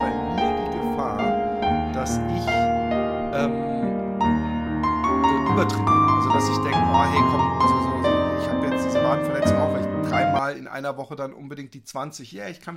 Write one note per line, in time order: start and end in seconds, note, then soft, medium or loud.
0.00 1.61 D2 medium
0.00 0.23 D3 medium
0.00 0.64 A#3 medium
0.00 0.38 G5 loud
0.00 1.68 G#5 medium
0.00 0.38 A#5 medium
0.38 1.07 G#4 medium
0.38 1.22 G5 loud
0.80 1.48 A#3 medium
1.19 1.65 G#3 medium
1.19 1.64 F5 medium
1.62 4.20 D#2 medium
1.62 2.50 G5 medium
2.09 2.77 A#2 medium
2.47 3.20 A#3 medium
2.47 2.93 F5 loud
2.91 3.64 G4 medium
2.91 3.36 D#5 medium
3.38 4.07 A#3 medium
3.83 4.25 G3 medium
4.21 5.45 D#2 medium
4.21 4.85 A#5 loud
4.66 5.33 D#3 medium
4.83 5.06 C6 loud
5.04 5.45 C#4 medium
5.04 5.45 G4 medium
5.04 5.27 C#6 loud
5.24 5.47 A#5 loud
5.46 6.72 G#2 medium
5.46 5.90 C6 loud
5.87 6.59 D#3 medium
5.87 6.10 D6 loud
6.08 6.31 C6 loud
6.30 6.72 C4 medium
6.30 6.72 G#4 medium
6.30 6.75 A#5 loud
6.72 9.40 F2 medium
6.72 6.96 G#5 loud
6.94 7.18 A#5 loud
7.16 7.90 C3 medium
7.16 7.40 C6 loud
7.39 7.63 A#5 loud
7.60 8.34 C4 medium
7.60 8.06 C6 loud
8.04 8.78 D#4 medium
8.04 8.72 D5 loud
8.52 9.26 C4 medium
8.71 8.96 C5 medium
8.95 9.45 D#3 medium
8.95 9.44 D5 loud
9.42 10.39 G2 medium
9.42 10.14 D#5 medium
9.94 10.39 D#3 medium
10.13 10.37 F5 loud